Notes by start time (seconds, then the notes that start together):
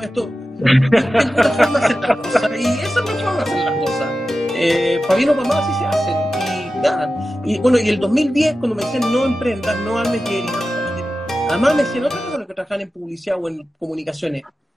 Already playing: A2 A3 D5
0.18 A3 D4 F#4
0.58 A3 D4 F#4
1.00 G2
1.41 A#3 C4 D4 G4 D#5
1.63 A#3 D5
1.81 D3
2.23 A#2 A3 D4 G4 C5
2.64 G2 A#3 D#5
2.85 A#3 D5
3.03 A#2 A3 D4 G4 C5
3.45 D3 G3 A#4
3.86 A#2 A3 D4 G4 C5
4.28 G3 A#3 D4 G4 A#4
4.48 F#3 A4
4.68 C3 G3 A#4
5.02 A#3 D5
5.09 A3 C4 D#4 G4 C5
5.44 C4 D#5
5.50 G2 G3 D5
5.92 C4 D#4 G4 D#5
6.33 C3 D#4 F#5
6.41 D#4 G5
6.46 D#4 F#5
6.74 C4 D#4 G4
7.15 G2
7.56 C4 D#4 G4
7.96 C4 D#4 G4
8.39 A#2
8.79 A#3 C4 D4 F4 D#5
9.02 A#3 D5
9.21 F2
9.62 F3 A3 D4 F4 C5
10.04 A#2 A#3 D#5
10.26 A#3 D5
10.44 F3 A3 D4 F4 C5
10.54 A#3 D5
10.61 A3 C5
10.85 F2
11.27 A#2 G3 D4 F4 A#4
11.49 A#3 D5
11.68 F3 A3 D4 F4 C5
12.10 D#3 A#3 D5